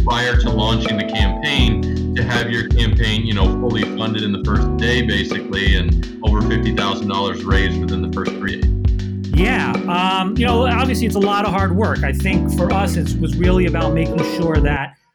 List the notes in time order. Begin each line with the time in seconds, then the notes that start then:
Already playing: A3 B3 D4 E4 F#4 G4
0.10 closed hi-hat
0.34 muted fingered electric bass stroke, kick, closed hi-hat
0.44 A3 B3 D5
0.48 B1 E4 A4, closed hi-hat
0.73 closed hi-hat
0.85 E5, cross-stick, closed hi-hat
1.09 G5, closed hi-hat
1.20 A5, kick, closed hi-hat
1.48 closed hi-hat
1.56 E1 F#3 B3 D4, kick, closed hi-hat
1.61 G3 F#4
1.83 closed hi-hat
1.96 closed hi-hat
2.21 closed hi-hat
2.33 cross-stick, closed hi-hat
2.58 muted fingered electric bass stroke, closed hi-hat
2.71 G1, kick, closed hi-hat
2.93 kick, closed hi-hat
3.07 closed hi-hat
3.32 closed hi-hat
3.40 G3 B3, kick
3.44 D4 F#4, closed hi-hat
3.70 closed hi-hat
3.82 cross-stick, closed hi-hat
4.06 closed hi-hat
4.18 closed hi-hat
4.43 C#2, closed hi-hat
4.53 D2 A3 B3 E4, kick, closed hi-hat
4.59 F#4
4.79 closed hi-hat
4.93 closed hi-hat
5.17 closed hi-hat
5.29 cross-stick, closed hi-hat
5.53 muted fingered electric bass stroke, closed hi-hat
5.66 E2, kick, closed hi-hat
5.89 kick, closed hi-hat
6.03 closed hi-hat
6.27 muted fingered electric bass stroke, kick, closed hi-hat
6.39 B1 A3 B3 E4, closed hi-hat
6.45 F#4
6.65 closed hi-hat
6.78 cross-stick, closed hi-hat
7.02 closed hi-hat
7.14 closed hi-hat
7.40 closed hi-hat
7.49 E2 G3 B3 D4, kick, closed hi-hat
7.54 F#4
7.74 closed hi-hat
7.88 closed hi-hat
8.13 closed hi-hat
8.25 cross-stick, closed hi-hat
8.49 muted fingered electric bass stroke, closed hi-hat
8.62 G2, kick, closed hi-hat
8.85 kick, closed hi-hat
8.99 closed hi-hat
9.24 closed hi-hat
9.34 F#3 B3, kick, closed hi-hat
9.39 G3 D4 F#4
9.62 closed hi-hat
9.74 cross-stick, closed hi-hat
9.98 closed hi-hat
10.10 closed hi-hat
10.36 D#2, closed hi-hat
10.44 G3 B3
10.48 E2 D4 F#4, closed hi-hat
10.71 closed hi-hat
10.85 closed hi-hat
11.10 closed hi-hat
11.22 cross-stick, closed hi-hat
11.45 muted fingered electric bass stroke, closed hi-hat
11.58 F#2, closed hi-hat
11.84 closed hi-hat
11.95 C#2, closed hi-hat
12.20 closed hi-hat
12.28 G3 B3 D4
12.33 D2 E4, closed hi-hat
12.58 closed hi-hat
12.70 E2, cross-stick, closed hi-hat
12.94 closed hi-hat
13.06 A#1, closed hi-hat
13.32 closed hi-hat
13.43 B1 F#3 A3 B3 C#4 D#4 A4 F#5, kick, closed hi-hat
13.67 closed hi-hat
13.81 E4 C#5, closed hi-hat
14.05 closed hi-hat
14.12 A#4
14.18 D#4 B4, cross-stick, closed hi-hat
14.42 muted fingered electric bass stroke, closed hi-hat
14.55 D#2 C#4 A4, kick, closed hi-hat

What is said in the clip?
prior to launching the campaign to have your campaign, you know, fully funded in the first day basically and over $50,000 raised within the first 3 days? Yeah, um, you know, obviously it's a lot of hard work. I think for us it was really about making sure that